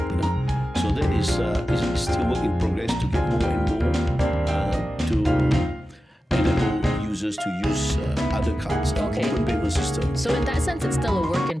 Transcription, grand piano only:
0.00 0.78 G#3 medium
0.00 0.78 C4 medium
0.00 0.77 D#4 medium
0.00 0.78 A#4 medium
0.00 0.19 G#5 medium
0.23 0.48 A#5 medium
0.48 0.73 G#5 medium
0.75 1.24 G#5 medium
1.01 1.22 G#3 medium
1.01 1.22 C4 medium
1.01 1.22 D#4 medium
1.01 1.22 G4 medium
1.28 1.59 G#3 medium
1.28 1.59 C4 medium
1.28 1.59 D4 medium
1.28 1.59 F4 medium
1.68 1.99 G#3 medium
1.68 1.99 C4 medium
1.68 1.99 D4 medium
1.68 1.99 F4 loud
2.07 2.90 G#3 medium
2.07 2.90 C4 medium
2.07 2.90 D4 medium
2.07 2.90 F4 medium
2.07 2.33 G5 medium
2.35 2.84 G#5 medium
2.89 3.14 A#5 medium
3.13 3.34 G#3 medium
3.13 3.34 C4 medium
3.13 3.34 D4 medium
3.13 3.35 F4 medium
3.13 3.40 G#5 medium
3.40 3.71 G3 medium
3.40 3.71 A#3 medium
3.40 3.71 C4 medium
3.40 3.71 F4 medium
3.40 3.91 G5 medium
3.80 4.11 G3 medium
3.80 4.11 A#3 medium
3.80 4.11 C4 medium
3.80 4.11 F4 medium
4.19 5.01 G3 medium
4.19 5.01 A#3 medium
4.19 5.01 C4 medium
4.19 5.01 D4 medium
4.49 4.73 G5 medium
4.74 5.22 D#5 medium
5.25 5.46 G3 medium
5.25 5.46 A#3 medium
5.25 5.46 C4 medium
5.25 5.46 F4 medium
5.25 5.52 F5 medium
5.52 5.61 C4 medium
5.52 5.61 D#4 medium
5.52 5.61 F4 medium
5.52 5.78 F5 medium
6.31 6.40 C4 loud
6.31 6.40 D#4 loud
6.31 6.40 F4 loud
6.45 6.53 C4 loud
6.45 6.53 D#4 loud
6.45 6.53 F4 loud
6.57 6.66 G#3 loud
6.57 6.66 C4 loud
6.57 6.66 D#4 loud
6.57 6.85 F#5 loud
6.84 6.93 G#3 loud
6.84 6.93 C4 loud
6.84 6.93 D#4 loud
6.84 7.33 D#5 medium
7.38 7.63 F5 medium
7.63 8.05 B3 medium
7.63 8.05 D#4 medium
7.63 8.05 E4 medium
7.63 8.05 G#4 medium
7.63 7.90 E5 medium
8.17 8.58 B3 medium
8.17 8.58 D#4 medium
8.17 8.58 E4 medium
8.17 8.58 B4 medium
8.69 9.11 A#3 medium
8.69 9.11 D#4 medium
8.69 9.11 E4 medium
8.69 9.11 G#4 medium
8.69 8.96 F#5 medium
8.96 9.45 E5 medium
9.23 9.64 A#3 medium
9.23 9.64 D#4 medium
9.23 9.64 E4 medium
9.23 9.64 G#4 medium
9.48 9.71 F5 medium
9.72 10.17 A#3 medium
9.72 10.17 C#4 medium
9.72 10.17 D#4 medium
9.72 10.17 G#4 medium
9.72 9.76 F5 medium
9.78 9.93 F#5 medium
10.29 10.70 A#3 medium
10.29 10.70 C#4 medium
10.29 10.70 D#4 medium
10.29 10.70 G#4 medium
10.81 11.23 A#3 medium
10.81 11.23 C#4 medium
10.81 11.23 D#4 medium
10.81 11.23 F#4 medium
10.98 11.09 G#5 medium
11.08 11.21 B5 medium
11.24 11.35 C6 medium
11.35 11.50 A#3 medium
11.35 11.50 C#4 medium
11.35 11.50 D#4 medium
11.35 11.50 F#4 medium
11.35 11.49 C#6 loud

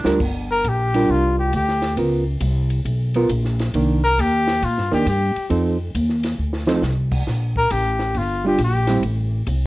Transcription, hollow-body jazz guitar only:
0.04 0.18 G3 medium
0.04 0.19 D4 medium
0.04 0.19 F4 medium
0.04 0.19 A#4 medium
0.95 1.50 G3 medium
0.95 1.51 D4 medium
0.95 1.51 F4 medium
0.95 1.51 A#4 medium
1.98 2.24 B3 soft
1.98 2.24 F4 medium
1.98 2.24 A#4 medium
3.16 3.29 B3 medium
3.16 3.29 F4 medium
3.16 3.29 A#4 medium
3.75 4.00 D#3 medium
3.75 4.01 A#3 medium
3.75 4.01 D4 medium
4.92 5.05 D#3 medium
4.92 5.05 A#3 medium
4.92 5.05 D4 medium
5.50 5.76 F3 soft
5.50 5.76 C4 medium
5.50 5.77 D#4 medium
5.50 5.77 A4 medium
6.67 6.81 F3 medium
6.67 6.82 C4 medium
6.67 6.82 D#4 medium
6.67 6.82 A4 medium
8.44 8.58 G3 medium
8.44 8.59 D4 medium
8.44 8.59 F4 medium
8.89 9.02 G3 medium
8.89 9.02 C4 medium
8.89 9.03 E4 medium

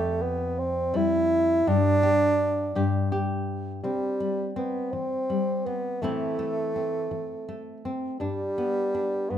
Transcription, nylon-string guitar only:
0.00 1.62 F2 medium
0.00 0.93 G3 medium
0.00 1.67 G4 medium
0.94 3.84 G3 medium
1.67 2.71 G2 medium
1.67 2.02 G4 medium
2.03 2.71 G4 medium
2.75 3.80 G2 medium
2.75 3.11 G4 medium
3.12 3.80 G4 medium
3.84 4.49 C3 medium
3.84 4.56 C4 medium
4.20 5.28 G3 medium
4.56 5.65 C4 medium
4.93 5.58 E3 medium
5.30 6.02 G3 soft
5.66 5.98 C4 medium
6.02 6.67 A2 medium
6.02 7.10 E3 medium
6.02 6.38 A3 medium
6.02 6.75 C4 medium
6.02 8.22 E4 medium
6.39 7.47 A3 medium
6.76 7.84 C4 medium
7.11 7.77 E3 medium
7.49 8.17 A3 medium
7.85 8.17 C4 medium
8.20 8.86 G2 medium
8.20 8.94 D4 medium
8.58 9.37 B3 medium
8.95 9.37 D4 medium
9.30 9.37 G2 medium

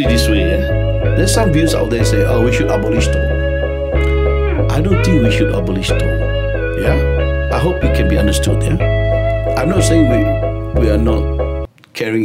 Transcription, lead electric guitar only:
0.08 1.05 C#5 medium
1.06 2.01 C#5 medium
2.02 2.99 B4 medium
2.99 3.97 C#5 medium
3.97 4.55 G#4 medium
4.93 5.52 B4 medium
5.90 6.59 C#5 medium
6.59 6.84 B4 medium
6.84 7.17 B4 medium
7.20 7.82 C#5 medium
7.83 8.43 C#5 medium
8.82 9.78 E5 medium
9.80 10.46 E5 medium

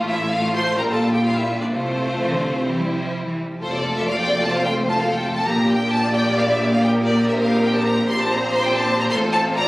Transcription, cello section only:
0.00 0.74 A2 loud
0.77 1.72 A#2 medium
1.72 2.15 C3 medium
2.19 2.30 E3 medium
2.32 2.55 D3 medium
2.56 2.67 C3 medium
2.67 2.79 E3 medium
2.79 2.91 G3 medium
2.91 3.26 F3 medium
3.27 3.50 E3 medium
3.51 3.55 F3 medium
3.62 5.42 F2 medium
5.46 9.12 A#2 loud
9.12 9.68 A2 loud

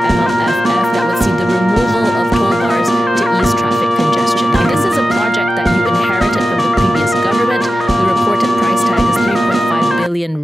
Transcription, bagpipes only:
0.00 10.06 A#2 medium
0.00 10.06 A#3 medium
0.00 0.26 A#4 loud
0.26 0.48 A#4 medium
0.26 0.30 C5 medium
0.48 0.65 C5 loud
0.65 0.83 D5 medium
0.83 0.99 A#4 medium
0.99 1.13 A#4 medium
0.99 1.02 C5 medium
1.13 1.20 C5 medium
1.20 2.33 A#4 medium
2.33 2.52 D5 medium
2.52 2.60 F5 medium
2.60 2.65 G5 medium
2.65 2.70 F5 medium
2.70 2.88 D#5 loud
2.88 3.07 D5 medium
3.07 3.23 C5 medium
3.23 3.40 A#4 medium
3.23 3.26 D5 medium
3.40 3.44 F5 medium
3.44 4.55 D5 medium
4.55 4.65 C5 medium
4.65 4.74 D#5 medium
4.65 4.69 F5 medium
4.74 4.93 D5 loud
4.93 5.11 D#5 loud
5.11 5.48 F5 medium
5.48 5.67 G5 loud
5.67 5.86 F5 loud
5.86 6.04 D5 medium
6.04 6.21 F5 loud
6.21 6.29 D#5 loud
6.29 6.35 F5 medium
6.35 6.59 D#5 loud
6.59 6.74 D5 loud
6.74 6.95 D5 medium
6.74 6.78 F5 medium
6.95 7.12 F5 medium
7.12 7.32 D#5 loud
7.32 7.50 D5 medium
7.50 7.61 C5 medium
7.61 7.69 C5 medium
7.61 7.65 D5 medium
7.69 7.80 A#4 medium
7.80 7.88 D#5 medium
7.88 8.93 D5 medium
8.93 8.98 F5 loud
8.98 9.16 D5 loud
9.16 9.28 F5 loud
9.28 9.35 F5 medium
9.28 9.31 G5 medium
9.35 9.51 D#5 loud
9.51 9.72 D#5 loud
9.51 9.54 F5 loud
9.72 9.90 D5 medium
9.90 9.99 C5 medium
9.99 10.06 C5 medium
9.99 10.03 D5 medium

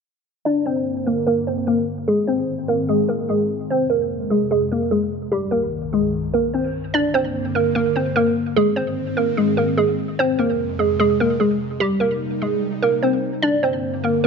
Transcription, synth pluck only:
0.45 0.61 D4 medium
0.45 0.61 D5 loud
0.66 1.04 C4 medium
0.66 1.04 C5 medium
1.06 1.22 A#3 medium
1.06 1.22 A#4 medium
1.27 1.42 A#3 medium
1.27 1.42 A#4 medium
1.47 1.63 C4 medium
1.47 1.62 C5 medium
1.67 1.83 A#3 medium
1.67 1.82 A#4 medium
2.08 2.23 G#3 medium
2.08 2.23 G#4 loud
2.27 2.66 C4 medium
2.27 2.66 C5 medium
2.68 2.84 A#3 medium
2.68 2.84 A#4 medium
2.89 3.04 G#3 medium
2.89 3.04 G#4 medium
3.09 3.25 A#3 medium
3.09 3.24 A#4 medium
3.29 3.45 G#3 medium
3.29 3.44 G#4 medium
3.70 3.86 C4 medium
3.70 3.85 C5 medium
3.90 4.28 A#3 medium
3.90 4.28 A#4 medium
4.30 4.46 G#3 medium
4.30 4.46 G#4 medium
4.51 4.67 G#3 medium
4.51 4.66 G#4 medium
4.72 4.87 A#3 medium
4.72 4.87 A#4 medium
4.91 5.07 G#3 medium
4.91 5.07 G#4 medium
5.32 5.48 G3 medium
5.32 5.47 G4 loud
5.51 5.90 A#3 medium
5.51 5.90 A#4 medium
5.93 6.09 G#3 medium
5.93 6.08 G#4 medium
6.34 6.49 A#3 medium
6.34 6.49 A#4 medium
6.54 6.69 C4 medium
6.54 6.69 C5 medium
6.94 7.10 D4 medium
6.94 7.09 D5 loud
7.14 7.53 C4 medium
7.14 7.52 C5 medium
7.55 7.71 A#3 medium
7.55 7.70 A#4 medium
7.75 7.91 A#3 medium
7.75 7.90 A#4 medium
7.96 8.11 C4 medium
7.96 8.11 C5 medium
8.16 8.32 A#3 medium
8.16 8.31 A#4 medium
8.56 8.72 G#3 medium
8.56 8.72 G#4 loud
8.76 9.15 C4 medium
8.76 9.14 C5 medium
9.17 9.33 A#3 medium
9.17 9.32 A#4 medium
9.37 9.53 G#3 medium
9.37 9.53 G#4 medium
9.57 9.73 A#3 medium
9.57 9.73 A#4 medium
9.78 9.93 G#3 medium
9.78 9.93 G#4 medium
10.19 10.35 C4 medium
10.19 10.34 C5 loud
10.39 10.77 A#3 medium
10.39 10.77 A#4 medium
10.79 10.95 G#3 medium
10.79 10.94 G#4 medium
11.00 11.15 G#3 medium
11.00 11.15 G#4 loud
11.20 11.36 A#3 medium
11.20 11.35 A#4 medium
11.40 11.56 G#3 medium
11.40 11.55 G#4 medium
11.80 11.96 G3 medium
11.80 11.96 G4 loud
12.00 12.39 A#3 medium
12.00 12.39 A#4 medium
12.42 12.57 G#3 medium
12.42 12.57 G#4 medium
12.82 12.98 A#3 medium
12.82 12.98 A#4 medium
13.03 13.18 C4 medium
13.03 13.18 C5 medium
13.42 13.58 D4 medium
13.42 13.58 D5 loud
13.63 14.01 C4 medium
13.63 14.01 C5 medium
14.04 14.19 A#3 medium
14.04 14.19 A#4 medium

